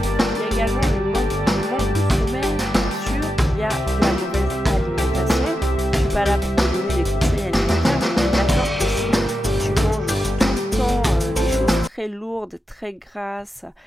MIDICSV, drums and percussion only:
0, 0, Header, 1, 2, 480
1, 0, Start_track
1, 0, Tempo, 638298
1, 623, Time_signature, 4, 2, 24, 8
1, 8929, End_track
2, 0, Start_track
2, 0, Title_t, "Drums"
2, 23, Note_on_c, 9, 42, 70
2, 98, Note_off_c, 9, 42, 0
2, 145, Note_on_c, 9, 38, 126
2, 145, Note_on_c, 9, 42, 82
2, 220, Note_off_c, 9, 38, 0
2, 220, Note_off_c, 9, 42, 0
2, 263, Note_on_c, 9, 42, 50
2, 338, Note_off_c, 9, 42, 0
2, 383, Note_on_c, 9, 42, 79
2, 459, Note_off_c, 9, 42, 0
2, 503, Note_on_c, 9, 42, 64
2, 579, Note_off_c, 9, 42, 0
2, 621, Note_on_c, 9, 36, 106
2, 621, Note_on_c, 9, 42, 87
2, 696, Note_off_c, 9, 36, 0
2, 696, Note_off_c, 9, 42, 0
2, 862, Note_on_c, 9, 42, 80
2, 937, Note_off_c, 9, 42, 0
2, 978, Note_on_c, 9, 42, 60
2, 1053, Note_off_c, 9, 42, 0
2, 1105, Note_on_c, 9, 42, 78
2, 1106, Note_on_c, 9, 38, 106
2, 1180, Note_off_c, 9, 42, 0
2, 1181, Note_off_c, 9, 38, 0
2, 1223, Note_on_c, 9, 42, 51
2, 1298, Note_off_c, 9, 42, 0
2, 1346, Note_on_c, 9, 42, 80
2, 1422, Note_off_c, 9, 42, 0
2, 1466, Note_on_c, 9, 42, 66
2, 1541, Note_off_c, 9, 42, 0
2, 1578, Note_on_c, 9, 36, 108
2, 1583, Note_on_c, 9, 42, 82
2, 1653, Note_off_c, 9, 36, 0
2, 1658, Note_off_c, 9, 42, 0
2, 1708, Note_on_c, 9, 42, 52
2, 1783, Note_off_c, 9, 42, 0
2, 1823, Note_on_c, 9, 42, 75
2, 1898, Note_off_c, 9, 42, 0
2, 1943, Note_on_c, 9, 38, 36
2, 1945, Note_on_c, 9, 42, 67
2, 2018, Note_off_c, 9, 38, 0
2, 2020, Note_off_c, 9, 42, 0
2, 2062, Note_on_c, 9, 42, 89
2, 2066, Note_on_c, 9, 38, 123
2, 2137, Note_off_c, 9, 42, 0
2, 2142, Note_off_c, 9, 38, 0
2, 2187, Note_on_c, 9, 42, 54
2, 2263, Note_off_c, 9, 42, 0
2, 2303, Note_on_c, 9, 42, 80
2, 2378, Note_off_c, 9, 42, 0
2, 2422, Note_on_c, 9, 42, 57
2, 2497, Note_off_c, 9, 42, 0
2, 2541, Note_on_c, 9, 42, 75
2, 2546, Note_on_c, 9, 36, 114
2, 2616, Note_off_c, 9, 42, 0
2, 2621, Note_off_c, 9, 36, 0
2, 2784, Note_on_c, 9, 42, 87
2, 2859, Note_off_c, 9, 42, 0
2, 2912, Note_on_c, 9, 42, 62
2, 2987, Note_off_c, 9, 42, 0
2, 3020, Note_on_c, 9, 38, 112
2, 3028, Note_on_c, 9, 42, 86
2, 3096, Note_off_c, 9, 38, 0
2, 3104, Note_off_c, 9, 42, 0
2, 3142, Note_on_c, 9, 42, 48
2, 3217, Note_off_c, 9, 42, 0
2, 3261, Note_on_c, 9, 42, 81
2, 3336, Note_off_c, 9, 42, 0
2, 3383, Note_on_c, 9, 42, 58
2, 3458, Note_off_c, 9, 42, 0
2, 3501, Note_on_c, 9, 36, 111
2, 3506, Note_on_c, 9, 42, 74
2, 3576, Note_off_c, 9, 36, 0
2, 3581, Note_off_c, 9, 42, 0
2, 3744, Note_on_c, 9, 42, 86
2, 3820, Note_off_c, 9, 42, 0
2, 3869, Note_on_c, 9, 42, 59
2, 3944, Note_off_c, 9, 42, 0
2, 3983, Note_on_c, 9, 38, 110
2, 3987, Note_on_c, 9, 42, 91
2, 4058, Note_off_c, 9, 38, 0
2, 4062, Note_off_c, 9, 42, 0
2, 4106, Note_on_c, 9, 42, 55
2, 4181, Note_off_c, 9, 42, 0
2, 4224, Note_on_c, 9, 42, 75
2, 4299, Note_off_c, 9, 42, 0
2, 4350, Note_on_c, 9, 42, 55
2, 4425, Note_off_c, 9, 42, 0
2, 4461, Note_on_c, 9, 36, 105
2, 4465, Note_on_c, 9, 42, 91
2, 4537, Note_off_c, 9, 36, 0
2, 4540, Note_off_c, 9, 42, 0
2, 4586, Note_on_c, 9, 42, 51
2, 4661, Note_off_c, 9, 42, 0
2, 4706, Note_on_c, 9, 42, 84
2, 4781, Note_off_c, 9, 42, 0
2, 4826, Note_on_c, 9, 42, 62
2, 4901, Note_off_c, 9, 42, 0
2, 4946, Note_on_c, 9, 38, 124
2, 4946, Note_on_c, 9, 42, 90
2, 5021, Note_off_c, 9, 38, 0
2, 5021, Note_off_c, 9, 42, 0
2, 5068, Note_on_c, 9, 42, 55
2, 5143, Note_off_c, 9, 42, 0
2, 5187, Note_on_c, 9, 42, 78
2, 5262, Note_off_c, 9, 42, 0
2, 5302, Note_on_c, 9, 42, 67
2, 5378, Note_off_c, 9, 42, 0
2, 5422, Note_on_c, 9, 42, 92
2, 5425, Note_on_c, 9, 36, 102
2, 5498, Note_off_c, 9, 42, 0
2, 5500, Note_off_c, 9, 36, 0
2, 5545, Note_on_c, 9, 42, 53
2, 5620, Note_off_c, 9, 42, 0
2, 5664, Note_on_c, 9, 42, 84
2, 5668, Note_on_c, 9, 38, 67
2, 5739, Note_off_c, 9, 42, 0
2, 5743, Note_off_c, 9, 38, 0
2, 5778, Note_on_c, 9, 42, 66
2, 5786, Note_on_c, 9, 38, 58
2, 5854, Note_off_c, 9, 42, 0
2, 5861, Note_off_c, 9, 38, 0
2, 5900, Note_on_c, 9, 38, 82
2, 5902, Note_on_c, 9, 42, 89
2, 5975, Note_off_c, 9, 38, 0
2, 5977, Note_off_c, 9, 42, 0
2, 6020, Note_on_c, 9, 42, 55
2, 6026, Note_on_c, 9, 38, 75
2, 6095, Note_off_c, 9, 42, 0
2, 6101, Note_off_c, 9, 38, 0
2, 6140, Note_on_c, 9, 38, 86
2, 6146, Note_on_c, 9, 42, 90
2, 6215, Note_off_c, 9, 38, 0
2, 6222, Note_off_c, 9, 42, 0
2, 6263, Note_on_c, 9, 38, 74
2, 6263, Note_on_c, 9, 42, 60
2, 6338, Note_off_c, 9, 38, 0
2, 6338, Note_off_c, 9, 42, 0
2, 6383, Note_on_c, 9, 36, 106
2, 6384, Note_on_c, 9, 69, 61
2, 6386, Note_on_c, 9, 49, 109
2, 6387, Note_on_c, 9, 42, 96
2, 6458, Note_off_c, 9, 36, 0
2, 6459, Note_off_c, 9, 69, 0
2, 6461, Note_off_c, 9, 49, 0
2, 6462, Note_off_c, 9, 42, 0
2, 6504, Note_on_c, 9, 69, 40
2, 6580, Note_off_c, 9, 69, 0
2, 6620, Note_on_c, 9, 69, 83
2, 6624, Note_on_c, 9, 46, 90
2, 6695, Note_off_c, 9, 69, 0
2, 6700, Note_off_c, 9, 46, 0
2, 6745, Note_on_c, 9, 42, 59
2, 6745, Note_on_c, 9, 69, 42
2, 6820, Note_off_c, 9, 69, 0
2, 6821, Note_off_c, 9, 42, 0
2, 6866, Note_on_c, 9, 38, 119
2, 6867, Note_on_c, 9, 42, 86
2, 6867, Note_on_c, 9, 69, 55
2, 6941, Note_off_c, 9, 38, 0
2, 6943, Note_off_c, 9, 42, 0
2, 6943, Note_off_c, 9, 69, 0
2, 6982, Note_on_c, 9, 42, 53
2, 6985, Note_on_c, 9, 69, 43
2, 7057, Note_off_c, 9, 42, 0
2, 7060, Note_off_c, 9, 69, 0
2, 7101, Note_on_c, 9, 46, 91
2, 7102, Note_on_c, 9, 69, 78
2, 7176, Note_off_c, 9, 46, 0
2, 7177, Note_off_c, 9, 69, 0
2, 7217, Note_on_c, 9, 42, 68
2, 7223, Note_on_c, 9, 69, 47
2, 7292, Note_off_c, 9, 42, 0
2, 7299, Note_off_c, 9, 69, 0
2, 7344, Note_on_c, 9, 36, 118
2, 7344, Note_on_c, 9, 42, 86
2, 7346, Note_on_c, 9, 69, 54
2, 7419, Note_off_c, 9, 36, 0
2, 7419, Note_off_c, 9, 42, 0
2, 7421, Note_off_c, 9, 69, 0
2, 7462, Note_on_c, 9, 69, 39
2, 7537, Note_off_c, 9, 69, 0
2, 7581, Note_on_c, 9, 69, 85
2, 7583, Note_on_c, 9, 46, 92
2, 7656, Note_off_c, 9, 69, 0
2, 7659, Note_off_c, 9, 46, 0
2, 7704, Note_on_c, 9, 42, 70
2, 7706, Note_on_c, 9, 69, 52
2, 7780, Note_off_c, 9, 42, 0
2, 7782, Note_off_c, 9, 69, 0
2, 7824, Note_on_c, 9, 42, 98
2, 7825, Note_on_c, 9, 69, 59
2, 7826, Note_on_c, 9, 38, 126
2, 7899, Note_off_c, 9, 42, 0
2, 7900, Note_off_c, 9, 69, 0
2, 7901, Note_off_c, 9, 38, 0
2, 7944, Note_on_c, 9, 42, 55
2, 7944, Note_on_c, 9, 69, 38
2, 8019, Note_off_c, 9, 42, 0
2, 8019, Note_off_c, 9, 69, 0
2, 8064, Note_on_c, 9, 69, 85
2, 8067, Note_on_c, 9, 46, 86
2, 8139, Note_off_c, 9, 69, 0
2, 8143, Note_off_c, 9, 46, 0
2, 8183, Note_on_c, 9, 69, 43
2, 8184, Note_on_c, 9, 42, 61
2, 8258, Note_off_c, 9, 69, 0
2, 8260, Note_off_c, 9, 42, 0
2, 8304, Note_on_c, 9, 69, 55
2, 8306, Note_on_c, 9, 36, 124
2, 8307, Note_on_c, 9, 42, 92
2, 8379, Note_off_c, 9, 69, 0
2, 8381, Note_off_c, 9, 36, 0
2, 8382, Note_off_c, 9, 42, 0
2, 8425, Note_on_c, 9, 42, 60
2, 8425, Note_on_c, 9, 69, 40
2, 8500, Note_off_c, 9, 42, 0
2, 8500, Note_off_c, 9, 69, 0
2, 8545, Note_on_c, 9, 69, 85
2, 8546, Note_on_c, 9, 46, 91
2, 8620, Note_off_c, 9, 69, 0
2, 8621, Note_off_c, 9, 46, 0
2, 8663, Note_on_c, 9, 42, 66
2, 8664, Note_on_c, 9, 69, 48
2, 8738, Note_off_c, 9, 42, 0
2, 8739, Note_off_c, 9, 69, 0
2, 8783, Note_on_c, 9, 69, 50
2, 8784, Note_on_c, 9, 38, 123
2, 8790, Note_on_c, 9, 42, 94
2, 8858, Note_off_c, 9, 69, 0
2, 8859, Note_off_c, 9, 38, 0
2, 8865, Note_off_c, 9, 42, 0
2, 8903, Note_on_c, 9, 42, 52
2, 8929, Note_off_c, 9, 42, 0
2, 8929, End_track
0, 0, End_of_file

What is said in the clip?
Il y a également le, manque de sommeil, bien sûr. Il y a la mauvaise alimentation. Je suis pas là pour te donner des conseils alimentaires, mais on est d'accord que si tu manges tout le temps euh, des choses très lourdes, très grasses,